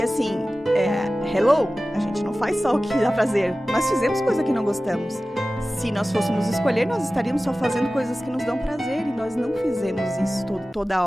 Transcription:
nylon-string guitar
Already playing: D3 A3 D4 A4
0.08 E4
0.26 A3
0.47 D4
0.65 D3 B4
0.85 G#3
1.03 E4
1.21 F4
1.39 E4 C5
1.58 F4
1.76 E4 D5
1.95 G#3
2.14 G#4
2.34 A4
2.52 G#4
2.72 G#3
2.90 C3 E5
3.08 A3
3.28 C4
3.47 D4
3.68 C4 C5
3.89 D4
4.08 C4 G4
4.28 A3
4.50 C4
4.71 D4
4.93 A3
5.14 C4
5.36 A2 C5
5.56 C4
5.77 E3
5.96 F#3
6.15 E3 D5
6.34 F#3
6.52 E3 E5
6.71 C4
6.90 E3
7.10 F#3
7.26 C4
7.45 E3
7.63 B2 D#5
7.70 C5
7.75 D#5
7.81 A3
7.99 D#4
8.19 E4
8.39 D#4 E5
8.60 E4
8.79 D#4 F#5
8.98 A3
9.17 A4
9.37 B4
9.56 A4
9.76 A3
9.97 C3 E5
10.18 G3
10.36 E4
10.57 F#4

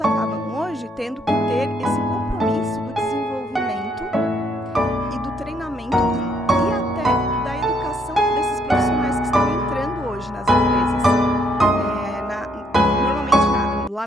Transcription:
grand piano
0.04 A2 E3 A3 C#4 C#5 A5 C#6
1.27 G#2 E3 B3 D4 G#4 E5 G#5
1.83 G#2 E3 B3 D4 B4 G#5 B5
2.40 A2 E3 A3 C#4 A4 E5 A5
2.96 G#4 G#5
3.55 F#4 F#5
4.13 A2 E3 A3 C#4 E4 C#5 E5
4.75 B1 D3 A3 D4 D5 B5 D6
5.92 A#1 E3 F#3 C#4 A#4 F#5 A#5
6.49 A#1 E3 F#3 C#4 C#5 A#5 C#6
7.05 B1 D3 F#3 B3 B4 F#5 B5
7.62 A4 A5
8.16 G#4 G#5
8.70 B1 D3 F#3 B3 F#4 D5 F#5
9.33 B1 D3 G#3 B3 D5 B5 D6
10.48 B1 D3 G#3 B3 B4 G#5 B5
11.04 B1 D3 G#3 B3 D5 B5 D6
11.60 C2 F#3 A3 D#4 D#5 C6 D#6
12.74 C#2 F3 G#3 C#4 B4 G#5 B5
13.32 C#2 F3 G#3 C#4 C#5 G#5 C#6

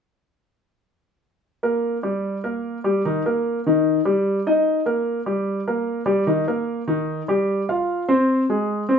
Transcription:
grand piano
1.63 A#3 A#4
2.03 G3 G4
2.44 A#3 A#4
2.84 G3 G4
3.05 D#3 D#4
3.26 A#3 A#4
3.66 D#3 D#4
4.05 G3 G4
4.47 D#4 D#5
4.86 A#3 A#4
5.26 G3 G4
5.68 A#3 A#4
6.06 G3 G4
6.27 D#3 D#4
6.48 A#3 A#4
6.88 D#3 D#4
7.28 G3 G4
7.69 F4 F5
8.08 C4 C5
8.49 G#3 G#4
8.89 C4 C5

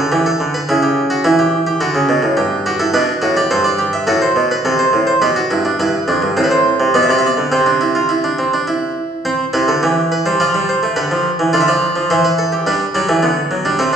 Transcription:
harpsichord
Already playing: D3 A4
0.12 E3 G4
0.26 A4
0.40 D3
0.54 B4
0.69 C#3 E4
0.83 G4
1.10 F#4
1.24 E3 E4
1.39 G4
1.67 G4
1.81 D3 F#4
1.95 C#3
2.09 B2
2.22 A2
2.37 G2 G4
2.66 F#4 G4
2.80 E4 A4
2.94 B2 D4 B4
3.22 A2 F#4
3.37 G4 D5
3.51 G2 A4 C5
3.64 D5
3.79 G4
3.93 E5
4.07 A2 F#4 A4
4.22 C5
4.36 B2
4.51 B4
4.65 C3 A4
4.79 C5
4.93 A2
5.07 C5
5.22 B2 G4 B4
5.36 F#4
5.51 G2 E4
5.65 D4
5.80 G2 E4 B4
6.08 F2 D4
6.22 G2
6.37 A2 C4 C5
6.44 B4
6.51 C5
6.80 C3
6.94 B2 B3 D5
7.03 E5
7.09 C3 D5
7.19 E5
7.26 D5
7.37 D3
7.52 C3 C4 C5
7.66 D4
7.81 E4
7.95 F4
8.09 E4
8.24 D4
8.39 C4
8.54 D4
8.67 E4
9.25 C4 C5
9.53 C3 E4 B4
9.68 D3 A4
9.83 E3 G4
10.12 B4
10.26 G3 C5
10.40 F3 F4 D5
10.54 G3
10.69 C5
10.83 A3
10.96 D3 G4 B4
11.11 F3
11.39 E3
11.53 D3 F4 D5
11.61 E5
11.68 F3 D5
11.96 F3
12.10 E3 E4 C5
12.25 B4
12.38 A4
12.52 G4
12.67 G3 D4 B4
12.95 F#3 G3 D5
13.09 E3 A3
13.23 D3 B3
13.51 F#3
13.65 G3 D4
13.79 A3 C4 A4

